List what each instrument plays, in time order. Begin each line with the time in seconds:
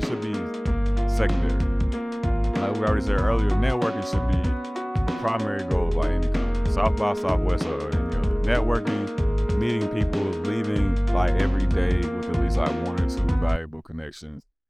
Already playing: upright piano G#3 A#3 D#4
0.02 upright piano G#3, snare, closed hi-hat
0.22 closed hi-hat
0.33 upright piano A#3, closed hi-hat
0.54 closed hi-hat
0.66 sub bass G1, upright piano A#3, kick, closed hi-hat
0.86 closed hi-hat
0.96 upright piano F4, closed hi-hat
1.17 closed hi-hat
1.29 upright piano C4, snare, closed hi-hat
1.50 closed hi-hat
1.60 upright piano A#3, kick, closed hi-hat
1.80 kick, closed hi-hat
1.92 upright piano A#3, closed hi-hat
2.12 closed hi-hat
2.23 sub bass G#1, upright piano F4, kick, closed hi-hat
2.44 closed hi-hat
2.54 upright piano A#3, snare, closed hi-hat
2.75 closed hi-hat
2.85 upright piano C4, kick, closed hi-hat
3.07 sub bass G1, closed hi-hat
3.18 sub bass G#1, upright piano B3, kick, closed hi-hat
3.39 closed hi-hat
3.50 upright piano F#4, closed hi-hat
3.70 closed hi-hat
3.81 upright piano C#4, snare, closed hi-hat
4.02 closed hi-hat
4.13 sub bass A#1, upright piano B3, kick, snare, closed hi-hat
4.33 kick, closed hi-hat
4.44 upright piano B3, kick, closed hi-hat
4.65 closed hi-hat
4.75 upright piano F#4, closed hi-hat
4.96 sub bass G#1, kick, closed hi-hat
5.07 upright piano B3, snare, closed hi-hat
5.28 closed hi-hat
5.39 upright piano C#4, closed hi-hat
5.59 closed hi-hat
5.70 sub bass F1, upright piano G#3, kick, closed hi-hat
5.91 closed hi-hat
6.02 upright piano D#4, closed hi-hat
6.23 closed hi-hat
6.34 upright piano A#3, snare, closed hi-hat
6.55 closed hi-hat
6.65 upright piano G#3, kick, closed hi-hat
6.86 kick, closed hi-hat
6.97 upright piano G#3, closed hi-hat
7.17 closed hi-hat
7.28 sub bass G#1, upright piano D#4, kick, closed hi-hat
7.49 closed hi-hat
7.60 upright piano G#3, snare, closed hi-hat
7.80 closed hi-hat
7.92 upright piano A#3, kick, closed hi-hat
8.12 sub bass E1, closed hi-hat
8.23 sub bass F1, upright piano G#3, kick, closed hi-hat
8.44 closed hi-hat
8.55 upright piano D#4, closed hi-hat
8.75 closed hi-hat
8.85 upright piano A#3, snare, closed hi-hat
9.07 closed hi-hat
9.18 sub bass G#1, upright piano G#3, kick, closed hi-hat
9.38 closed hi-hat
9.48 upright piano G#3, kick, closed hi-hat
9.70 closed hi-hat
9.81 upright piano D#4, closed hi-hat
10.01 sub bass F1, kick, closed hi-hat
10.12 upright piano G#3, snare, closed hi-hat
10.33 closed hi-hat
10.44 upright piano A#3, closed hi-hat
10.64 closed hi-hat
10.76 sub bass G1, upright piano A#3, kick, closed hi-hat
10.96 closed hi-hat
11.07 upright piano F4, closed hi-hat
11.28 closed hi-hat
11.39 upright piano C4, snare, closed hi-hat
11.60 closed hi-hat
11.71 upright piano A#3, kick, closed hi-hat
11.91 kick, closed hi-hat
12.03 upright piano A#3, closed hi-hat
12.23 closed hi-hat
12.34 sub bass G#1, upright piano F4, kick, closed hi-hat
12.55 closed hi-hat
12.64 upright piano A#3, snare, closed hi-hat
12.86 closed hi-hat
12.96 upright piano C4, kick, closed hi-hat
13.17 sub bass G1, closed hi-hat
13.29 sub bass G#1, upright piano B3, kick, closed hi-hat
13.49 closed hi-hat